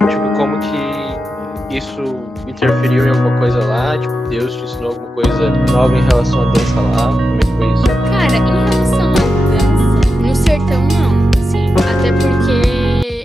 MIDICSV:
0, 0, Header, 1, 5, 480
1, 0, Start_track
1, 0, Tempo, 869565
1, 18, Time_signature, 6, 3, 24, 8
1, 7190, End_track
2, 0, Start_track
2, 0, Title_t, "Clean electric guitar"
2, 0, Program_c, 0, 27
2, 2894, Note_on_c, 0, 59, 82
2, 2897, Note_on_c, 0, 73, 71
2, 3013, Note_on_c, 0, 70, 64
2, 3136, Note_off_c, 0, 73, 0
2, 3138, Note_on_c, 0, 73, 68
2, 3259, Note_on_c, 0, 63, 63
2, 3375, Note_off_c, 0, 70, 0
2, 3377, Note_on_c, 0, 70, 65
2, 3492, Note_off_c, 0, 73, 0
2, 3494, Note_on_c, 0, 73, 65
2, 3612, Note_off_c, 0, 59, 0
2, 3619, Note_on_c, 0, 59, 73
2, 3620, Note_off_c, 0, 73, 0
2, 3622, Note_on_c, 0, 73, 66
2, 3731, Note_off_c, 0, 70, 0
2, 3733, Note_on_c, 0, 70, 56
2, 3847, Note_off_c, 0, 73, 0
2, 3850, Note_on_c, 0, 73, 67
2, 3962, Note_off_c, 0, 63, 0
2, 3969, Note_on_c, 0, 63, 65
2, 4083, Note_off_c, 0, 70, 0
2, 4085, Note_on_c, 0, 70, 60
2, 4202, Note_off_c, 0, 73, 0
2, 4204, Note_on_c, 0, 73, 66
2, 4317, Note_off_c, 0, 59, 0
2, 4323, Note_on_c, 0, 59, 85
2, 4324, Note_off_c, 0, 73, 0
2, 4326, Note_on_c, 0, 73, 79
2, 4437, Note_off_c, 0, 70, 0
2, 4439, Note_on_c, 0, 70, 67
2, 4560, Note_off_c, 0, 73, 0
2, 4562, Note_on_c, 0, 73, 65
2, 4679, Note_off_c, 0, 63, 0
2, 4686, Note_on_c, 0, 63, 64
2, 4804, Note_off_c, 0, 70, 0
2, 4806, Note_on_c, 0, 70, 70
2, 4926, Note_off_c, 0, 73, 0
2, 4928, Note_on_c, 0, 73, 69
2, 5047, Note_on_c, 0, 54, 86
2, 5050, Note_off_c, 0, 70, 0
2, 5052, Note_on_c, 0, 68, 54
2, 5099, Note_off_c, 0, 59, 0
2, 5100, Note_off_c, 0, 63, 0
2, 5163, Note_on_c, 0, 65, 59
2, 5287, Note_off_c, 0, 68, 0
2, 5289, Note_on_c, 0, 68, 68
2, 5408, Note_on_c, 0, 58, 69
2, 5518, Note_off_c, 0, 65, 0
2, 5524, Note_on_c, 0, 65, 66
2, 5649, Note_off_c, 0, 68, 0
2, 5651, Note_on_c, 0, 68, 65
2, 5769, Note_off_c, 0, 54, 0
2, 5776, Note_on_c, 0, 54, 83
2, 5778, Note_off_c, 0, 68, 0
2, 5780, Note_on_c, 0, 68, 72
2, 5888, Note_off_c, 0, 65, 0
2, 5894, Note_on_c, 0, 65, 73
2, 6010, Note_off_c, 0, 68, 0
2, 6012, Note_on_c, 0, 68, 71
2, 6129, Note_off_c, 0, 58, 0
2, 6131, Note_on_c, 0, 58, 68
2, 6246, Note_off_c, 0, 65, 0
2, 6253, Note_on_c, 0, 65, 65
2, 6368, Note_off_c, 0, 68, 0
2, 6371, Note_on_c, 0, 68, 73
2, 6483, Note_off_c, 0, 54, 0
2, 6489, Note_on_c, 0, 54, 84
2, 6492, Note_off_c, 0, 68, 0
2, 6494, Note_on_c, 0, 68, 71
2, 6610, Note_off_c, 0, 65, 0
2, 6616, Note_on_c, 0, 65, 59
2, 6727, Note_off_c, 0, 68, 0
2, 6729, Note_on_c, 0, 68, 64
2, 6843, Note_off_c, 0, 58, 0
2, 6846, Note_on_c, 0, 58, 70
2, 6860, Note_off_c, 0, 73, 0
2, 6956, Note_off_c, 0, 65, 0
2, 6963, Note_on_c, 0, 65, 64
2, 7088, Note_off_c, 0, 68, 0
2, 7090, Note_on_c, 0, 68, 68
2, 7190, Note_off_c, 0, 54, 0
2, 7190, Note_off_c, 0, 58, 0
2, 7190, Note_off_c, 0, 65, 0
2, 7190, Note_off_c, 0, 68, 0
2, 7190, End_track
3, 0, Start_track
3, 0, Title_t, "Grand piano"
3, 0, Program_c, 1, 0
3, 0, Control_c, 1, 64, 127
3, 3, Note_on_c, 1, 56, 84
3, 13, Note_on_c, 1, 63, 69
3, 21, Note_on_c, 1, 67, 73
3, 31, Note_on_c, 1, 70, 66
3, 40, Note_on_c, 1, 75, 84
3, 1428, Note_off_c, 1, 56, 0
3, 1433, Note_off_c, 1, 63, 0
3, 1437, Note_off_c, 1, 67, 0
3, 1442, Note_off_c, 1, 70, 0
3, 1446, Note_on_c, 1, 47, 79
3, 1447, Note_off_c, 1, 75, 0
3, 1454, Note_on_c, 1, 59, 73
3, 1465, Control_c, 1, 64, 0
3, 1465, Note_on_c, 1, 63, 69
3, 1472, Note_on_c, 1, 70, 65
3, 1482, Note_on_c, 1, 73, 92
3, 1565, Control_c, 1, 64, 127
3, 2870, Note_off_c, 1, 47, 0
3, 2874, Note_off_c, 1, 59, 0
3, 2879, Note_off_c, 1, 63, 0
3, 2883, Note_off_c, 1, 70, 0
3, 2888, Note_off_c, 1, 73, 0
3, 2888, Note_on_c, 1, 49, 81
3, 2895, Note_on_c, 1, 59, 70
3, 2901, Note_on_c, 1, 63, 75
3, 2913, Note_on_c, 1, 70, 72
3, 2920, Note_on_c, 1, 75, 85
3, 4311, Note_off_c, 1, 49, 0
3, 4314, Note_off_c, 1, 59, 0
3, 4317, Note_off_c, 1, 63, 0
3, 4323, Note_off_c, 1, 70, 0
3, 4327, Note_off_c, 1, 75, 0
3, 4336, Note_on_c, 1, 47, 82
3, 4344, Note_on_c, 1, 59, 68
3, 4347, Note_on_c, 1, 63, 69
3, 4350, Note_on_c, 1, 70, 67
3, 4354, Note_on_c, 1, 75, 94
3, 5050, Note_on_c, 1, 54, 81
3, 5057, Note_off_c, 1, 47, 0
3, 5057, Note_on_c, 1, 61, 64
3, 5061, Note_off_c, 1, 59, 0
3, 5062, Note_off_c, 1, 63, 0
3, 5064, Note_off_c, 1, 70, 0
3, 5066, Note_off_c, 1, 75, 0
3, 5066, Control_c, 1, 64, 0
3, 5068, Note_on_c, 1, 65, 68
3, 5076, Note_on_c, 1, 68, 75
3, 5085, Note_on_c, 1, 70, 78
3, 5151, Control_c, 1, 64, 127
3, 6472, Note_off_c, 1, 54, 0
3, 6475, Note_off_c, 1, 61, 0
3, 6481, Note_off_c, 1, 65, 0
3, 6485, Note_off_c, 1, 68, 0
3, 6488, Note_on_c, 1, 54, 76
3, 6489, Note_off_c, 1, 70, 0
3, 6496, Note_on_c, 1, 61, 74
3, 6505, Note_on_c, 1, 65, 74
3, 6513, Note_on_c, 1, 68, 68
3, 6524, Note_on_c, 1, 72, 86
3, 7190, Note_off_c, 1, 54, 0
3, 7190, Note_off_c, 1, 61, 0
3, 7190, Note_off_c, 1, 65, 0
3, 7190, Note_off_c, 1, 68, 0
3, 7190, Note_off_c, 1, 72, 0
3, 7190, End_track
4, 0, Start_track
4, 0, Title_t, "Fretless electric bass"
4, 0, Program_c, 2, 35
4, 2901, Note_on_c, 2, 35, 117
4, 4077, Note_off_c, 2, 35, 0
4, 4099, Note_on_c, 2, 34, 78
4, 4316, Note_off_c, 2, 34, 0
4, 4342, Note_on_c, 2, 35, 115
4, 5038, Note_off_c, 2, 35, 0
4, 5063, Note_on_c, 2, 30, 107
4, 5278, Note_off_c, 2, 30, 0
4, 5303, Note_on_c, 2, 32, 89
4, 5518, Note_off_c, 2, 32, 0
4, 5540, Note_on_c, 2, 29, 80
4, 5757, Note_off_c, 2, 29, 0
4, 5781, Note_on_c, 2, 30, 118
4, 6957, Note_off_c, 2, 30, 0
4, 6981, Note_on_c, 2, 29, 98
4, 7190, Note_off_c, 2, 29, 0
4, 7190, End_track
5, 0, Start_track
5, 0, Title_t, "Drums"
5, 2894, Note_on_c, 9, 42, 75
5, 2897, Note_on_c, 9, 36, 112
5, 2949, Note_off_c, 9, 42, 0
5, 2952, Note_off_c, 9, 36, 0
5, 3134, Note_on_c, 9, 42, 57
5, 3190, Note_off_c, 9, 42, 0
5, 3370, Note_on_c, 9, 42, 76
5, 3371, Note_on_c, 9, 36, 109
5, 3425, Note_off_c, 9, 42, 0
5, 3427, Note_off_c, 9, 36, 0
5, 3616, Note_on_c, 9, 42, 73
5, 3624, Note_on_c, 9, 38, 115
5, 3671, Note_off_c, 9, 42, 0
5, 3680, Note_off_c, 9, 38, 0
5, 3854, Note_on_c, 9, 42, 52
5, 3909, Note_off_c, 9, 42, 0
5, 4094, Note_on_c, 9, 36, 87
5, 4099, Note_on_c, 9, 42, 78
5, 4149, Note_off_c, 9, 36, 0
5, 4154, Note_off_c, 9, 42, 0
5, 4337, Note_on_c, 9, 42, 74
5, 4338, Note_on_c, 9, 36, 106
5, 4392, Note_off_c, 9, 42, 0
5, 4393, Note_off_c, 9, 36, 0
5, 4577, Note_on_c, 9, 42, 57
5, 4632, Note_off_c, 9, 42, 0
5, 4813, Note_on_c, 9, 42, 74
5, 4868, Note_off_c, 9, 42, 0
5, 5057, Note_on_c, 9, 42, 86
5, 5066, Note_on_c, 9, 38, 108
5, 5112, Note_off_c, 9, 42, 0
5, 5121, Note_off_c, 9, 38, 0
5, 5296, Note_on_c, 9, 42, 52
5, 5351, Note_off_c, 9, 42, 0
5, 5535, Note_on_c, 9, 36, 88
5, 5541, Note_on_c, 9, 42, 85
5, 5590, Note_off_c, 9, 36, 0
5, 5596, Note_off_c, 9, 42, 0
5, 5775, Note_on_c, 9, 42, 78
5, 5778, Note_on_c, 9, 36, 105
5, 5830, Note_off_c, 9, 42, 0
5, 5833, Note_off_c, 9, 36, 0
5, 6017, Note_on_c, 9, 42, 63
5, 6072, Note_off_c, 9, 42, 0
5, 6254, Note_on_c, 9, 42, 79
5, 6255, Note_on_c, 9, 36, 106
5, 6310, Note_off_c, 9, 36, 0
5, 6310, Note_off_c, 9, 42, 0
5, 6502, Note_on_c, 9, 42, 82
5, 6511, Note_on_c, 9, 38, 122
5, 6557, Note_off_c, 9, 42, 0
5, 6566, Note_off_c, 9, 38, 0
5, 6736, Note_on_c, 9, 42, 51
5, 6791, Note_off_c, 9, 42, 0
5, 6975, Note_on_c, 9, 36, 94
5, 6976, Note_on_c, 9, 42, 82
5, 7030, Note_off_c, 9, 36, 0
5, 7032, Note_off_c, 9, 42, 0
5, 7190, End_track
0, 0, End_of_file